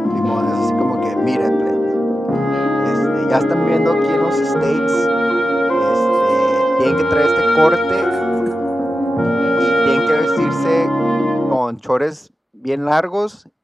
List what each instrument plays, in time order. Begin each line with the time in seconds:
0.05 grand piano G#2, alto saxophone F4
0.24 grand piano C4
0.42 grand piano D#4
0.61 grand piano A#3
0.80 grand piano D#4
0.98 grand piano C4
1.16 grand piano D#4, alto saxophone G4
1.36 grand piano A#3
1.54 grand piano D#4
1.73 grand piano C4
1.92 grand piano A#3
2.10 grand piano C4
2.28 grand piano C#2, alto saxophone G#4
2.47 grand piano C#4
2.65 grand piano D#4
2.84 grand piano A#3
3.03 grand piano D#4, alto saxophone A#4
3.21 grand piano C#4
3.40 grand piano D#4, alto saxophone G#4
3.60 grand piano A#3
3.79 grand piano D#4
3.98 grand piano C#4
4.17 grand piano C4
4.36 grand piano C#4
4.54 grand piano D#2, alto saxophone A#4
4.73 grand piano C#4
4.93 grand piano F4
5.11 grand piano A#3
5.30 grand piano F4
5.49 grand piano C#4
5.70 grand piano F4, alto saxophone C5
5.89 grand piano A#3
6.08 grand piano F4
6.28 grand piano C#4
6.48 grand piano C4
6.67 grand piano C#4
6.85 grand piano F#2, alto saxophone A#4
7.05 grand piano C#4
7.24 grand piano F4
7.43 grand piano A#3
7.62 grand piano F4
7.82 grand piano C#4
8.02 grand piano F4, alto saxophone F#4
8.21 grand piano A#3
8.40 grand piano F4
8.60 grand piano C#4
8.79 grand piano C4
8.98 grand piano C#4
9.16 grand piano A#1, alto saxophone A#4
9.37 grand piano C#4
9.57 grand piano F4
9.78 grand piano A#3
9.97 grand piano F4
10.18 grand piano C#4
10.37 grand piano C#2, alto saxophone F4
10.57 grand piano C#4
10.78 grand piano D#4
10.99 grand piano A#3
11.20 grand piano D#4
11.41 grand piano C#4